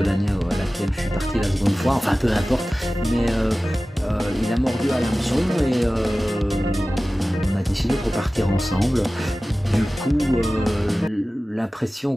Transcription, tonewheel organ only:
X:1
M:4/4
L:1/16
Q:"Swing 16ths" 1/4=130
K:Fm
V:1 name="Tonewheel organ" clef=bass
F, z3 A, z F, z F, F, E C z3 E, | F, z3 A, z F, z F, F, E C z3 E, | F, z3 A, z F, z F, F, E C z3 E, | F, z3 A, z F, z F, F, E C z3 E, |
F, z3 A, z F, z F, F, E C z3 E, | F, z3 A, z F, z F, F, E C z3 E, |]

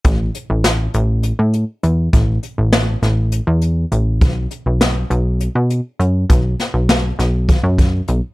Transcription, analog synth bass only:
X:1
M:7/8
L:1/16
Q:1/4=101
K:Bdor
V:1 name="Analog synth bass" clef=bass
A,,,2 z A,,,3 A,,,3 A,,2 z E,,2 | A,,,2 z A,,,3 A,,,3 E,,3 A,,,2 | B,,,2 z B,,,3 B,,,3 B,,2 z F,,2 | B,,,2 z B,,,3 B,,,3 F,,3 B,,, z |]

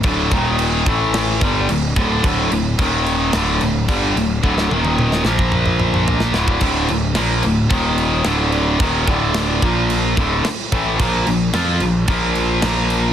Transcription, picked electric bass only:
X:1
M:4/4
L:1/8
Q:1/4=110
K:Dphr
V:1 name="Picked electric bass" clef=bass
D,,, E,,,2 A,,,2 G,,, D,,, D,,, | D,,, D,,, E,,,2 D,,, D,,, G,,, D,,, | D,,, E,,,2 B,,,4 D,,, | D,,, D,,, B,,, D,,, E,,,2 D,,,2 |
E,,, D,,,2 B,,,2 D,,, z A,,, | B,,, B,,, F,, B,,, B,,,2 B,,,2 |]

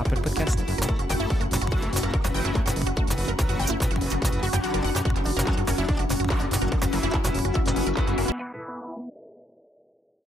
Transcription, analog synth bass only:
X:1
M:4/4
L:1/16
Q:1/4=144
K:F#
V:1 name="Analog synth bass" clef=bass
z F,,, F,,, F,,, z F,,, F,,, F,,, z F,,, F,,, F,,, z F,,, F,,, F,,, | z F,,, F,,, F,,, z F,,, F,,, F,,, z F,,, F,,, F,,, z F,,, F,,, F,,, | z F,,, F,,, F,,, z F,,, F,,, F,,, z F,,, F,,, F,,, z F,,, F,,, F,, | z F,,, F,,, F,,, z F,,, F,,, F,,, z F,,, F,,, F,,, z F,,, F,,, F,,, |
z F,,, F,,, F,,, z F,,, F,,, F,,, z F,,, F,,, F,,, z F,,, F,,, F,,, |]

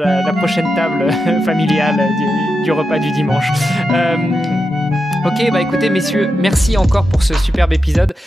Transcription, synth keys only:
X:1
M:4/4
L:1/8
Q:1/4=148
K:F#m
V:1 name="Synth keys"
F, G, A, C F C A, G, | F, G, A, C F C A, G, | B,, D, F, B, D B, F, D, | D, F, A, C D C A, F, |
z8 |]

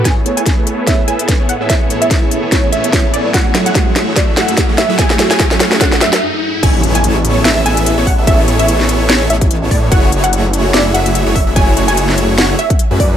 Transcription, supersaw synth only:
X:1
M:4/4
L:1/16
Q:"Swing 16ths" 1/4=146
K:A
V:1 name="Supersaw synth"
[B,EGAc]2 [B,EGAc]6 [B,EGAe]2 [B,EGAe]3 [B,EGAc] z [B,EGAe] | [B,EGAc]2 [B,EGAc]8 [B,EGAc]4 [B,EGAc]2 | [A,EFGc]2 [A,EFGc]6 [A,EFGe]2 [A,EFGe]3 [A,EFGc] z [A,EFGe] | [A,EFGc]2 [A,EFGc]8 z6 |
[B,EGAc]2 [B,EGAc]6 [B,EGAe]2 [B,EGAe]3 [B,EGAc] z [B,EGAe] | [B,EGAc]2 [B,EGAc]8 [B,EGAc]4 [B,EGAc]2 | [A,EFGc]2 [A,EFGc]6 [A,EFGe]2 [A,EFGe]3 [A,EFGc] z [A,EFGe] | [A,EFGc]2 [A,EFGc]8 z3 [A,EFGB]3 |]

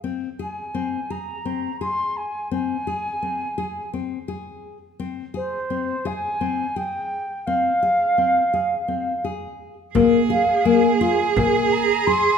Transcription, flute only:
X:1
M:7/8
L:1/8
Q:1/4=85
K:Ab
V:1 name="Flute"
z a2 b2 c' a | a4 z3 | z c2 a2 g2 | f4- f z2 |
z f a a a b c' |]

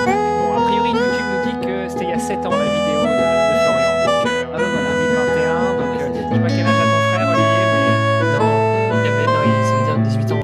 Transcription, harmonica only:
X:1
M:4/4
L:1/8
Q:"Swing" 1/4=115
K:Emix
V:1 name="Harmonica"
G2 ^A B3 z2 | z d2 e4 d | B B6 z | z c2 e c3 B |
A2 B =c3 z2 |]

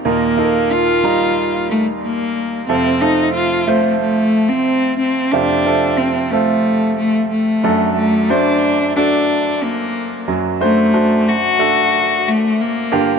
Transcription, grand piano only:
X:1
M:4/4
L:1/8
Q:1/4=91
K:Dphr
V:1 name="Grand piano"
[B,EFB] [B,EFAB]2 [G,EFb]3 z2 | [A,CFA] [A,CFA]2 [A,CFc]3 z2 | [A,CFG] [A,CFA]2 [A,CFA]3 z [A,D^FA]- | [A,D^FA] [A,DFc]2 [DFA]3 z2 |
[A,D^Fc] [A,DFc]2 [A,DFA]3 z [B,D=FG] |]
V:2 name="Grand piano" clef=bass
[E,,B,,]8 | [F,,C,]8 | [F,,C,]6- [F,,C,] [^F,,^F,]- | [^F,,^F,]6- [F,,F,] [F,,F,]- |
[^F,,^F,]6- [F,,F,] [G,,D,] |]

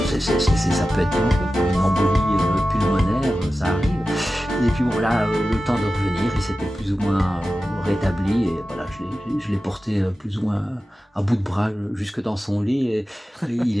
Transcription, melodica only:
X:1
M:4/4
L:1/8
Q:"Swing" 1/4=143
K:F
V:1 name="Melodica"
z2 C2 D3 C | A,6- A, z | z2 C2 D3 F | A6- A z |
z2 C C D3 C | A,6- A, z | z2 C2 D2 D D | C6- C z |]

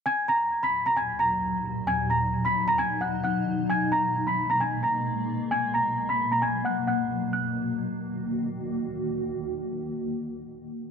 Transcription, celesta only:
X:1
M:4/4
L:1/16
Q:1/4=132
K:Ebm
V:1 name="Celesta"
[aa']2 [bb']3 [c'c'']2 [bb'] [aa']2 [bb']6 | [aa']2 [bb']3 [=b=b']2 [_b_b'] [aa']2 [^f^f']2 [ff']4 | [aa']2 [bb']3 [c'c'']2 [bb'] [aa']2 [bb']6 | [aa']2 [bb']3 [c'c'']2 [bb'] [aa']2 [gg']2 [gg']4 |
g'12 z4 | z16 |]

